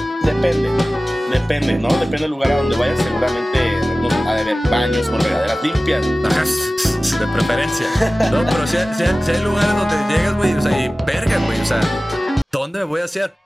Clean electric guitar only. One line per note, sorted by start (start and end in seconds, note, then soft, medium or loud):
0.79 0.96 E3 medium
0.79 0.96 B3 medium
0.79 0.97 C#4 medium
0.79 0.97 G4 medium
1.89 2.06 E3 medium
1.89 2.06 B3 medium
1.89 2.07 C#4 medium
1.89 2.07 G4 loud
2.99 3.16 F#3 medium
2.99 3.17 B3 medium
2.99 3.17 D4 medium
2.99 3.17 G#4 medium
4.09 4.26 F#3 medium
4.09 4.27 B3 medium
4.09 4.27 D4 medium
4.09 4.27 G#4 medium
5.19 5.36 E3 medium
5.19 5.37 A3 medium
5.19 5.37 C4 medium
5.19 5.37 F#4 medium
6.29 6.47 E3 medium
6.29 6.47 A3 medium
6.29 6.47 C4 medium
6.29 6.48 F#4 medium
7.40 7.57 E3 medium
7.40 7.57 B3 medium
7.40 7.58 C#4 medium
7.40 7.58 G4 medium
8.50 8.67 E3 medium
8.50 8.68 B3 medium
8.50 8.68 C#4 medium
8.50 8.68 G4 medium
9.61 9.78 F#3 medium
9.61 9.78 B3 medium
9.61 9.79 D4 medium
9.61 9.79 G#4 medium
10.71 10.88 F#3 medium
10.71 10.89 B3 medium
10.71 10.89 D4 medium
10.71 10.89 G#4 medium
11.81 11.99 E3 medium
11.81 11.99 B3 medium
11.81 11.99 C#4 medium
11.81 12.00 G4 medium